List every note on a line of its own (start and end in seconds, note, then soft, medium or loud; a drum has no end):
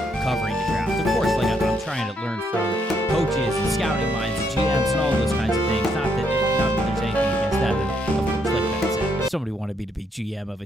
0.00 0.25 A3 medium
0.00 0.26 A4 medium
0.00 0.26 C5 medium
0.00 0.15 F5 loud
0.13 0.65 G1 medium
0.13 0.52 G5 loud
0.13 high bongo soft
0.13 high conga soft
0.13 short guiro medium
0.31 0.47 A#3 medium
0.31 0.47 A#4 medium
0.31 0.47 D5 medium
0.31 high bongo medium
0.31 high conga soft
0.31 long guiro medium
0.50 0.80 A#3 medium
0.50 0.81 A#4 medium
0.50 0.81 D5 medium
0.50 0.87 A5 loud
0.50 high bongo soft
0.50 high conga soft
0.68 1.03 A1 medium
0.68 high bongo soft
0.68 low bongo medium
0.68 high conga medium
0.68 short guiro medium
0.86 1.02 G3 medium
0.86 1.02 G4 loud
0.86 1.02 G5 medium
0.86 1.05 G5 medium
0.86 high bongo soft
0.86 high conga medium
0.86 short guiro medium
1.05 1.19 A1 loud
1.05 1.17 G4 loud
1.05 1.17 A4 medium
1.05 1.17 C#5 loud
1.05 1.18 A5 loud
1.05 high bongo loud
1.05 high conga medium
1.05 long guiro loud
1.23 1.37 A1 medium
1.23 1.35 G4 medium
1.23 1.35 A4 loud
1.23 1.35 C#5 loud
1.23 1.36 A5 loud
1.23 high bongo medium
1.23 high conga loud
1.23 long guiro medium
1.42 1.56 A1 loud
1.42 1.54 G4 medium
1.42 1.54 A4 medium
1.42 1.54 C#5 medium
1.42 1.54 A5 loud
1.42 high bongo loud
1.42 high conga loud
1.42 long guiro medium
1.60 1.74 A1 loud
1.60 1.72 G4 loud
1.60 1.72 A4 loud
1.60 1.72 C#5 loud
1.60 1.72 A5 medium
1.60 high bongo medium
1.60 high conga medium
1.60 long guiro medium
1.98 2.06 C4 medium
2.16 2.51 E4 loud
2.37 2.53 G4 medium
2.53 2.68 F3 medium
2.53 2.91 C4 medium
2.53 2.69 F4 medium
2.53 2.91 F4 medium
2.53 2.89 A4 loud
2.53 2.69 F5 medium
2.53 cowbell loud
2.53 high conga soft
2.53 long guiro medium
2.72 3.02 A3 medium
2.72 3.02 A4 medium
2.72 3.02 C5 medium
2.72 cowbell medium
2.72 high conga soft
2.90 3.26 C4 medium
2.90 3.25 F4 medium
2.90 3.26 A4 loud
2.90 cowbell medium
2.90 high conga loud
2.90 short guiro medium
3.08 3.60 G1 medium
3.08 3.24 G3 loud
3.08 3.24 G4 loud
3.08 3.24 G5 loud
3.08 high conga soft
3.08 short guiro medium
3.27 3.43 A#3 medium
3.27 3.47 G4 medium
3.27 3.43 A#4 medium
3.27 3.47 C5 loud
3.27 3.43 D5 medium
3.27 cowbell loud
3.27 high conga soft
3.27 long guiro medium
3.46 3.76 G3 medium
3.46 3.76 G4 medium
3.46 3.83 G4 medium
3.46 3.99 A#4 medium
3.46 3.84 D5 loud
3.46 3.76 G5 medium
3.46 high conga soft
3.64 4.51 A1 loud
3.64 cowbell medium
3.64 high conga medium
3.64 short guiro medium
3.83 4.13 G3 loud
3.83 4.13 G4 medium
3.83 4.53 G4 medium
3.83 4.38 C#5 medium
3.83 4.39 E5 loud
3.83 4.13 G5 medium
3.83 cowbell medium
3.83 high conga medium
3.83 short guiro medium
4.01 cowbell loud
4.01 high conga soft
4.01 long guiro medium
4.20 4.50 C#4 medium
4.20 4.50 C#5 medium
4.20 4.50 E5 medium
4.20 cowbell medium
4.20 high conga soft
4.38 4.47 C#5 loud
4.38 cowbell medium
4.38 high conga medium
4.38 short guiro medium
4.56 5.08 C2 loud
4.56 4.87 G3 loud
4.56 5.27 E4 medium
4.56 4.87 G4 medium
4.56 5.26 G4 medium
4.56 5.26 C5 loud
4.56 4.87 G5 loud
4.56 cowbell medium
4.56 high conga soft
4.56 short guiro medium
4.75 cowbell loud
4.75 high conga soft
4.75 low conga medium
4.75 long guiro medium
4.93 5.08 C4 medium
4.93 5.09 C5 medium
4.93 5.09 E5 medium
4.93 high conga soft
5.11 5.98 D2 loud
5.11 5.42 G3 medium
5.11 5.42 G4 medium
5.11 5.42 G5 medium
5.11 cowbell medium
5.11 high conga medium
5.11 short guiro medium
5.30 5.39 G4 medium
5.30 cowbell medium
5.30 high conga medium
5.30 short guiro medium
5.48 5.64 F3 medium
5.48 5.86 C4 medium
5.48 5.64 F4 medium
5.48 5.86 F4 medium
5.48 5.84 A4 loud
5.48 5.64 F5 medium
5.48 cowbell loud
5.48 high conga soft
5.48 long guiro medium
5.66 5.98 A3 medium
5.66 5.98 A4 medium
5.66 5.98 C5 medium
5.66 cowbell medium
5.66 high conga soft
5.85 6.21 C4 medium
5.85 6.21 F4 medium
5.85 6.21 A4 loud
5.85 cowbell medium
5.85 high conga loud
5.85 short guiro medium
6.04 6.56 G1 medium
6.04 6.19 G3 loud
6.04 6.19 G4 medium
6.04 6.19 G5 loud
6.04 high conga soft
6.04 short guiro medium
6.22 6.38 A#3 medium
6.22 6.93 G4 medium
6.22 6.38 A#4 medium
6.22 6.79 C5 loud
6.22 6.38 D5 medium
6.22 cowbell loud
6.22 high conga soft
6.22 long guiro medium
6.41 6.71 G3 medium
6.41 6.72 G4 medium
6.41 6.72 G5 medium
6.41 high conga soft
6.59 7.46 A1 loud
6.59 cowbell medium
6.59 high conga medium
6.59 short guiro medium
6.77 7.08 G3 loud
6.77 7.67 C#4 medium
6.77 7.86 E4 medium
6.77 7.08 G4 loud
6.77 7.85 A4 loud
6.77 7.09 G5 loud
6.77 cowbell medium
6.77 high conga medium
6.77 short guiro medium
6.96 cowbell loud
6.96 high conga soft
6.96 long guiro medium
7.14 7.45 C#4 medium
7.14 7.49 C#4 loud
7.14 7.45 C#5 medium
7.14 7.45 E5 medium
7.14 cowbell medium
7.14 high conga soft
7.33 cowbell medium
7.33 high conga medium
7.33 short guiro medium
7.51 8.04 C2 medium
7.51 7.82 G3 loud
7.51 7.72 C#4 loud
7.51 7.82 G4 medium
7.51 7.82 G5 loud
7.51 cowbell medium
7.51 high conga soft
7.51 short guiro medium
7.70 8.17 C4 loud
7.70 cowbell loud
7.70 high conga soft
7.70 low conga medium
7.70 long guiro medium
7.88 8.04 C4 medium
7.88 8.04 C5 medium
7.88 8.04 E5 medium
7.88 high conga soft
8.07 8.94 D2 medium
8.07 8.38 G3 medium
8.07 8.38 G4 medium
8.07 8.38 G5 medium
8.07 cowbell medium
8.07 high conga medium
8.07 short guiro medium
8.26 8.35 G4 medium
8.26 cowbell medium
8.26 high conga medium
8.26 short guiro medium
8.45 8.60 F3 medium
8.45 8.83 C4 medium
8.45 8.60 F4 medium
8.45 8.83 F4 medium
8.45 8.80 A4 loud
8.45 8.60 F5 medium
8.45 cowbell loud
8.45 high conga soft
8.45 long guiro medium
8.62 8.93 A3 medium
8.62 8.93 A4 medium
8.62 8.93 C5 medium
8.62 cowbell medium
8.62 high conga soft
8.82 9.17 C4 medium
8.82 9.18 F4 medium
8.82 9.17 A4 loud
8.82 cowbell medium
8.82 high conga loud
8.82 short guiro medium
9.00 9.28 G1 medium
9.00 9.16 G3 loud
9.00 9.16 G4 loud
9.00 9.16 G5 loud
9.00 high conga soft
9.00 short guiro medium
9.19 9.28 A#3 medium
9.19 9.28 G4 medium
9.19 9.28 A#4 medium
9.19 9.28 C5 loud
9.19 9.28 D5 medium
9.19 cowbell loud
9.19 high conga soft
9.19 long guiro medium